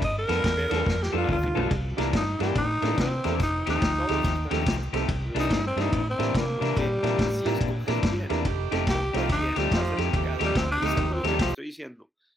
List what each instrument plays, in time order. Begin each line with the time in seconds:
0.02 fingered electric bass G1, tenor saxophone D#5, kick, ride
0.18 tenor saxophone A#4
0.28 fingered electric bass F2, clean electric guitar G3 B3 F4 A4, upright piano B3 D4 F4 A4, snare, ride
0.44 fingered electric bass E2, kick, snare, ride
0.70 fingered electric bass E2, clean electric guitar G3 B3 F4 A4, upright piano B3 D4 F4 A4, snare, ride
0.86 fingered electric bass F2, kick, snare
1.03 tenor saxophone G4, snare
1.12 fingered electric bass F2, clean electric guitar G3 B3 F4 A4, upright piano B3 D4 F4 A4
1.18 tenor saxophone F4
1.28 fingered electric bass D2, tenor saxophone F4, kick, mid tom
1.43 mid tom
1.54 fingered electric bass B1, clean electric guitar G3 B3 F4 A4, upright piano B3 D4 F4 A4, floor tom
1.71 fingered electric bass C2, kick, ride
1.97 fingered electric bass C2, clean electric guitar C3 E3 A#3 D4, upright piano D4 E4 G4 A#4, snare, ride
2.13 fingered electric bass G2, tenor saxophone D#4, kick, snare, ride
2.39 fingered electric bass G2, clean electric guitar C3 E3 A#3 D4, upright piano D4 E4 G4 A#4, tenor saxophone G4, snare, ride
2.55 fingered electric bass A2, tenor saxophone D#4, kick, ride
2.82 fingered electric bass A2, clean electric guitar C3 E3 A#3 D4, upright piano D4 E4 G4 A#4, snare, ride
2.97 fingered electric bass C3, tenor saxophone C4, kick, snare, ride
3.24 fingered electric bass E2, clean electric guitar C3 E3 A#3 D4, upright piano D4 E4 G4 A#4, snare, ride
3.40 fingered electric bass F1, tenor saxophone D#4, kick, snare, ride
3.66 fingered electric bass D#2, clean electric guitar F3 A3 D#4 G4, upright piano C4 D#4 G4 A4, tenor saxophone D#4, snare, ride
3.82 fingered electric bass D2, kick, snare, ride
4.08 fingered electric bass D2, clean electric guitar F3 A3 D#4 G4, upright piano C4 D#4 G4 A4, snare, ride
4.24 fingered electric bass D#2, kick, snare, ride
4.50 fingered electric bass D#2, clean electric guitar F3 A3 D#4 G4, upright piano C4 D#4 G4 A4, snare, ride
4.66 fingered electric bass C2, kick, snare, ride
4.93 fingered electric bass C2, clean electric guitar F3 A3 D#4 G4, upright piano C4 D#4 G4 A4, snare, ride
5.08 fingered electric bass C2, kick, ride
5.35 fingered electric bass C2, clean electric guitar C3 E3 A#3 D4, upright piano D4 E4 G4 A#4, snare, ride
5.40 tenor saxophone D#4
5.50 fingered electric bass G2, kick, snare, ride
5.67 tenor saxophone C4
5.76 fingered electric bass G2, clean electric guitar C3 E3 A#3 D4, upright piano D4 E4 G4 A#4, snare, ride
5.81 tenor saxophone D#4
5.93 fingered electric bass A2, kick, ride
6.10 tenor saxophone C4
6.18 fingered electric bass A2, clean electric guitar C3 E3 A#3 D4, upright piano D4 E4 G4 A#4, snare, ride
6.34 fingered electric bass C3, tenor saxophone A#3, kick, snare, ride
6.61 fingered electric bass C3, clean electric guitar C3 E3 A#3 D4, upright piano D4 E4 G4 A#4, snare, ride
6.77 fingered electric bass A#2, tenor saxophone G3, kick, ride
7.03 fingered electric bass A#2, clean electric guitar C3 E3 A#3 D4, upright piano D4 E4 G4 A#4, snare, ride
7.18 fingered electric bass A2, kick, snare, ride
7.45 fingered electric bass A2, clean electric guitar C3 E3 A#3 D4, upright piano D4 E4 G4 A#4, snare, ride
7.61 fingered electric bass A#2, kick, ride
7.87 fingered electric bass A#2, clean electric guitar C3 E3 A#3 D4, upright piano D4 E4 G4 A#4, snare, ride
8.03 fingered electric bass G2, kick, snare, ride
8.29 fingered electric bass E2, clean electric guitar C3 E3 A#3 D4, upright piano D4 E4 G4 A#4, snare, ride
8.45 fingered electric bass F1, saxophone section A3 D#4 G4, kick, ride
8.71 fingered electric bass F1, clean electric guitar F3 A3 D#4 G4, upright piano C4 D#4 G4 A4, snare, ride
8.87 fingered electric bass C2, tenor saxophone G4, kick, snare, ride
9.13 fingered electric bass C2, clean electric guitar F3 A3 D#4 G4, saxophone section A3 D#4 G4, upright piano C4 D#4 G4 A4, tenor saxophone F4, snare, ride
9.29 fingered electric bass D2, tenor saxophone D#4, kick, snare, ride
9.55 fingered electric bass D2, clean electric guitar F3 A3 D#4 G4, tenor saxophone G3, upright piano C4 D#4 G4 A4, snare, ride
9.64 saxophone section A3 D#4 G4
9.71 fingered electric bass F2, tenor saxophone F3, kick, snare, ride
9.97 fingered electric bass F2, clean electric guitar F3 A3 D#4 G4, upright piano C4 D#4 G4 A4, snare, ride
10.13 fingered electric bass D#2, saxophone section A3 D#4 G4, kick, ride
10.39 fingered electric bass D#2, clean electric guitar F3 A3 D#4 G4, upright piano C4 D#4 G4 A4, snare, ride
10.44 tenor saxophone G3
10.55 fingered electric bass D2, tenor saxophone C4, kick, snare, ride
10.72 tenor saxophone D#4
10.82 fingered electric bass D2, clean electric guitar F3 A3 D#4 G4, saxophone section A3 D#4 G4, upright piano C4 D#4 G4 A4, snare, ride
10.97 fingered electric bass D#2, kick, ride
11.13 tenor saxophone C4
11.23 fingered electric bass D#2, clean electric guitar F3 A3 D#4 G4, upright piano C4 D#4 G4 A4, snare, ride
11.28 tenor saxophone G3, saxophone section A3 D#4 G4
11.39 fingered electric bass C2, tenor saxophone F3, kick, snare, ride